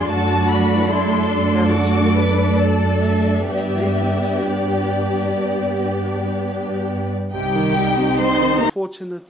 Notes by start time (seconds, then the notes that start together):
Already playing: F2 D4 G#4 D5
0.09 F#2 A3 F#4 A4 A5
0.50 B5
0.91 E4 C6
1.31 D4
1.70 F#4 D6
2.15 B4
2.57 A4 D5
3.02 E5
3.50 G2 B3 D4 G4 D5 E5
4.48 D5
7.33 C2 C3 G3 D#4 G4 G5
7.54 D#3
7.76 G3
7.99 C4
8.19 G3 C4 C5 C6
8.40 D#3
8.60 C3 A#3 A#4 A#5